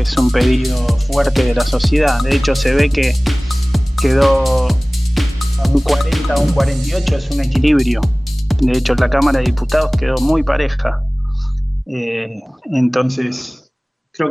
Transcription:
Already playing: sub bass G#1
0.05 closed hi-hat, shaker
0.17 open hi-hat, ride, high woodblock, shaker
0.29 closed hi-hat, shaker
0.41 kick, snare, closed hi-hat, shaker
0.53 shaker
0.65 open hi-hat, ride, shaker
0.77 closed hi-hat, shaker
0.89 sub bass F#1, kick, closed hi-hat, shaker
1.01 closed hi-hat, shaker
1.13 open hi-hat, ride, shaker
1.24 closed hi-hat, shaker
1.36 kick, snare, closed hi-hat, shaker
1.48 shaker
1.60 open hi-hat, ride, high woodblock, shaker
1.72 closed hi-hat, shaker
1.84 kick, closed hi-hat, shaker
1.96 closed hi-hat, shaker
2.08 open hi-hat, ride, shaker
2.20 closed hi-hat, high woodblock, shaker
2.31 kick, snare, closed hi-hat, shaker
2.44 high woodblock, shaker
2.55 open hi-hat, ride, shaker
2.67 closed hi-hat, shaker
2.79 sub bass B1, kick, closed hi-hat, shaker
2.91 closed hi-hat, shaker
3.03 open hi-hat, ride, shaker
3.15 closed hi-hat, shaker
3.27 kick, snare, closed hi-hat, shaker
3.39 shaker
3.51 open hi-hat, ride, high woodblock, shaker
3.62 closed hi-hat, shaker
3.74 kick, closed hi-hat, shaker
3.86 closed hi-hat, shaker
3.98 open hi-hat, ride, high woodblock, shaker
4.10 closed hi-hat, shaker
4.22 kick, snare, closed hi-hat, shaker
4.34 shaker
4.46 open hi-hat, ride, shaker
4.58 closed hi-hat, shaker
4.70 sub bass A#1, kick, closed hi-hat, shaker
4.82 closed hi-hat, shaker
4.93 open hi-hat, ride, shaker
5.05 closed hi-hat, shaker
5.17 kick, snare, closed hi-hat, shaker
5.29 closed hi-hat, shaker
5.41 open hi-hat, ride, high woodblock, shaker
5.53 closed hi-hat, shaker
5.65 kick, closed hi-hat, shaker
5.77 open hi-hat, shaker
5.89 snare, open hi-hat, ride, shaker
6.01 closed hi-hat, high woodblock, shaker
6.12 kick, snare, closed hi-hat, high tom, shaker
6.24 closed hi-hat, high tom, high woodblock, shaker
6.36 open hi-hat, ride, shaker
6.48 closed hi-hat, mid tom, shaker
6.60 sub bass G#1, kick, closed hi-hat, crash
6.72 closed hi-hat
6.84 open hi-hat
6.96 closed hi-hat
7.08 kick, closed hi-hat
7.32 open hi-hat
7.43 closed hi-hat
7.55 kick, closed hi-hat
7.67 closed hi-hat
7.79 open hi-hat
7.91 closed hi-hat
8.03 kick, closed hi-hat
8.27 open hi-hat
8.39 closed hi-hat
8.50 sub bass F#1, kick, closed hi-hat
8.62 closed hi-hat
8.74 open hi-hat
8.86 closed hi-hat
8.98 kick, closed hi-hat
9.22 open hi-hat
9.34 closed hi-hat
9.46 kick, closed hi-hat
9.58 closed hi-hat
9.69 open hi-hat
9.81 closed hi-hat
9.93 kick, closed hi-hat
10.17 open hi-hat
10.29 closed hi-hat
10.41 sub bass F#1

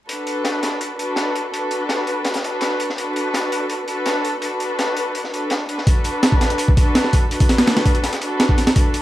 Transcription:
0.08 string section D4 F#4 A4 B4, closed hi-hat
0.27 closed hi-hat
0.44 snare, closed hi-hat
0.63 snare, closed hi-hat
0.81 closed hi-hat
0.98 string section D4 F#4 A4 B4, closed hi-hat
1.16 snare, closed hi-hat
1.35 closed hi-hat
1.53 string section D4 F#4 A4 B4, closed hi-hat
1.71 closed hi-hat
1.89 snare, closed hi-hat
2.07 closed hi-hat
2.25 snare, closed hi-hat
2.34 snare, closed hi-hat
2.43 string section D4 F#4 A4 B4, closed hi-hat
2.61 snare, closed hi-hat
2.80 closed hi-hat
2.90 snare
2.97 string section D4 F#4 A4 B4, closed hi-hat
3.16 closed hi-hat
3.34 snare, closed hi-hat
3.52 closed hi-hat
3.70 closed hi-hat
3.88 string section D4 F#4 A4 B4, closed hi-hat
4.06 snare, closed hi-hat
4.25 closed hi-hat
4.42 string section D4 F#4 A4 B4, closed hi-hat
4.60 closed hi-hat
4.79 snare, closed hi-hat
4.97 closed hi-hat
5.15 closed hi-hat
5.24 snare
5.33 string section D4 F#4 A4 B4, closed hi-hat
5.50 snare, closed hi-hat
5.69 string section D4 F#4 A4 B4, closed hi-hat
5.78 snare
5.87 string section D4 F#4 A4 B4, kick, closed hi-hat, open hi-hat
6.04 closed hi-hat, open hi-hat
6.23 snare, closed hi-hat, open hi-hat
6.32 kick
6.41 snare, closed hi-hat, open hi-hat
6.50 closed hi-hat
6.58 closed hi-hat, open hi-hat
6.68 kick
6.77 string section D4 F#4 A4 B4, kick, closed hi-hat, open hi-hat
6.95 snare, closed hi-hat, open hi-hat
7.04 snare
7.13 kick, closed hi-hat, open hi-hat
7.31 string section D4 F#4 A4 B4, closed hi-hat, open hi-hat
7.40 kick, open hi-hat
7.49 snare, closed hi-hat, open hi-hat
7.58 snare, open hi-hat
7.67 snare, closed hi-hat, open hi-hat
7.77 snare, open hi-hat
7.86 kick, closed hi-hat, open hi-hat
7.95 closed hi-hat
8.03 snare, closed hi-hat, open hi-hat
8.13 snare, closed hi-hat
8.21 string section D4 F#4 A4 B4, closed hi-hat, open hi-hat
8.40 snare, closed hi-hat, open hi-hat
8.49 kick
8.58 snare, closed hi-hat, open hi-hat
8.66 snare, open hi-hat
8.76 string section D4 F#4 A4 B4, kick, closed hi-hat, open hi-hat
8.94 closed hi-hat, open hi-hat

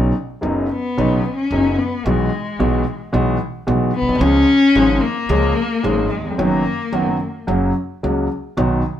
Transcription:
Already playing: upright bass B1, grand piano B1 B2 C#3 F#3 B3 D#4
0.41 grand piano F#1 F#2 C#3 F#3 B3 D#4, upright bass F#1
0.69 cello B3
0.97 grand piano B1 B2 C#3 F#3 B3 D#4, upright bass B1
1.36 cello C#4
1.51 upright bass F#1, grand piano F#1 F#2 C#3 F#3 B3 D#4
1.79 cello B3
2.06 upright bass B1, grand piano B1 B2 E3 G#3 B3 F#4, cello G#3
2.59 grand piano B1 B2 E3 G#3 B3 F#4, upright bass B1
3.12 grand piano B1 B2 E3 G#3 B3 F#4, upright bass B1
3.67 grand piano B1 B2 E3 G#3 B3 F#4, upright bass B1
3.94 cello B3
4.01 upright bass A#1, grand piano A#1
4.09 grand piano B1, upright bass B1
4.15 grand piano C2, upright bass C2
4.20 upright bass C#2, grand piano C#2 C#3 F3 G#3 C#4 G#4, cello C#4
4.75 upright bass G#1, grand piano G#1 G#2 F3 G#3 C#4 G#4
5.01 cello A#3
5.29 upright bass C#2, grand piano C#2 C#3 F3 G#3 C#4 G#4
5.84 grand piano G#1 G#2 F3 G#3 C#4 G#4, upright bass G#1
6.10 cello G#3
6.17 grand piano D#2
6.24 grand piano E2
6.31 grand piano F2
6.38 upright bass F#1, grand piano F#2 D#3 F#3 B3 F#4, cello A#3
6.92 upright bass F#1, grand piano F#2 D#3 F#3 B3 F#4
7.47 upright bass F#1, grand piano F#2 C#3 F#3 A#3 F#4
8.03 grand piano C#2 C#3 F#3 A#3 F#4, upright bass C#2
8.57 upright bass B1, grand piano B1 B2 D#3 F#3 B3 F#4

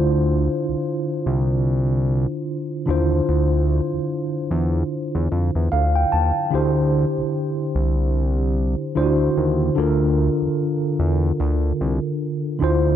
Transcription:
Already playing: analog synth bass D2, tine electric piano D3 D4 E4 F4 C5
0.69 analog synth bass C2
1.26 analog synth bass C2
2.86 analog synth bass D#2, tine electric piano D3 D4 E4 F4
2.91 tine electric piano C5
3.29 analog synth bass D2
3.93 analog synth bass E2
4.51 analog synth bass E2
5.15 analog synth bass E2
5.32 analog synth bass F2
5.55 analog synth bass E2
5.72 analog synth bass D2, tine electric piano F5
5.96 tine electric piano G5
6.12 analog synth bass D#2, tine electric piano A5
6.50 analog synth bass D2, tine electric piano D3 D4 E4 G4
6.55 tine electric piano C5
7.18 analog synth bass C2
7.75 analog synth bass C2
8.95 analog synth bass D2, tine electric piano D3 D4 E4 F4 C5
9.03 tine electric piano F#4
9.37 analog synth bass D#2
9.75 analog synth bass D2, tine electric piano D3 D4 F4 A4
9.80 tine electric piano A#4
10.42 analog synth bass E2
10.99 analog synth bass E2
11.40 analog synth bass D2
11.81 analog synth bass C2
12.59 analog synth bass D2, tine electric piano D3 D4 E4 F4
12.64 tine electric piano C5

